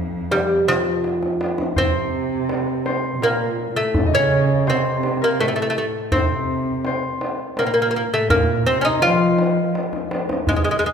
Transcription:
Already playing: F2
0.31 G3, tombak tek
0.68 F3, tombak tek
1.04 tombak tek
1.23 tombak ka
1.41 tombak tek
1.58 tombak ka
1.76 C3 C4 C5, tombak dum
2.49 tombak tek
2.86 C5, tombak tek
3.15 C3
3.21 A#2 A#3 A#4, tombak tek
3.59 tombak ka
3.69 A#2
3.76 A2 A3 A4
3.94 tombak dum
4.06 D#5
4.13 C#3 C#4 C#5
4.67 C3 C4 C5, tombak tek
5.03 tombak tek
5.22 A#3 A#4
5.33 A#4
5.40 A2 A3 A4, tombak tek
5.48 A3
5.56 A3
5.62 A3
5.70 A3
5.76 A3, tombak ka
6.12 C3 C4 C5, tombak dum
6.85 C5, tombak tek
7.21 tombak tek
7.57 A#2 A#3 A#4, tombak tek
7.67 A#3
7.74 A#3
7.82 A#3
7.91 A#3, tombak ka
7.96 A#3
8.12 A2 A3 A4
8.30 A#2 A#3 A#4, tombak dum
8.66 C3 C4 C5, tombak ka
8.81 C#4 D#4
8.87 D#5
9.02 F3 F4 F5, tombak tek
9.39 tombak tek
9.75 tombak tek
9.93 tombak ka
10.11 tombak tek
10.29 tombak ka
10.47 G#3, tombak dum
10.56 G#3
10.64 G#3
10.71 G#3
10.79 G#3
10.84 G#3, tombak ka

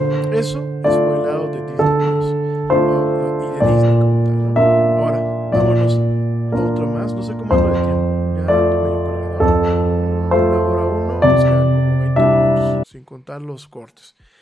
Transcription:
Already playing: D3 C5
0.84 A3 D4 F4 D5
1.79 D3 A4
2.70 A3 D4 F4 C5
3.60 A#2 D5
4.56 A#3 D4 F4 E5
5.52 A#2 D5
6.52 A#3 D4 F4 A#4
7.51 F2 C5
8.48 A3 F4 D5
9.40 F2 A4
10.31 A3 F4 C5
11.22 C3 D5
12.16 G3 D4 E4 E5

